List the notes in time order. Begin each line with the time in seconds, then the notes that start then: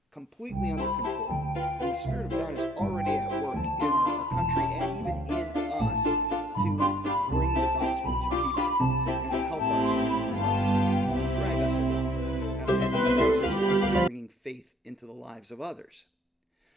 0.53 C2 G5
0.78 E4 G4 C5 B5
1.04 E4 G4 C5 A5
1.29 D2 G5
1.55 F4 B4
1.80 F4 B4 F5
2.05 C2 E5
2.31 E4 G4 C5 D5
2.55 E4 G4 C5 E5
2.81 G1 G2 G5
3.05 E4 G4 C5
3.30 E4 G4 C5
3.55 D2 A5
3.80 D4 F4 A4 C6
4.05 D4 F4 A4 B5
4.30 E1 E2 A5
4.55 C#4 E4 G4
4.79 C#4 E4 G4 G5
5.04 D2 F5
5.29 D4 F4 A4 E5
5.53 D4 F4 A4 F5
5.79 A1 A2 A5
6.05 D4 F4 A4
6.30 D4 F4 A4
6.55 G1 G2 B5
6.80 D4 F4 G4 C6
7.05 D4 F4 G4 B5
7.30 C2 C3 A5
7.55 C4 E4 G4
7.81 C4 E4 G4 G5
8.06 B1 B2 B5
8.30 D4 F4 G4 D6
8.55 D4 F4 G4 B5
8.80 C2 C3 A5
9.06 C4 E4 G4
9.31 C4 E4 G4 G5
9.57 A1 A2 C4 E4 G4 A5
9.84 C6
10.09 B5
10.34 G1 G2 B3 F4 G4 A5
10.86 G5
11.12 C2 C3 C4 E4 G4 E5
11.91 G4
12.17 B4
12.42 A4
12.68 C2 G3 C4 E4 G4 C5 E5 C6
12.81 C2 E5
12.93 C2 B3 B4 E5 G5
13.05 C2 C5 E5
13.18 C2 G3 A3 E4 A4 E5 C6
13.43 D2 G3 B3 F4 G4 B4 F5 B5
13.69 D2 F5
13.81 D2 B4 F5
13.94 D2 F3 F4 D5 F5 B5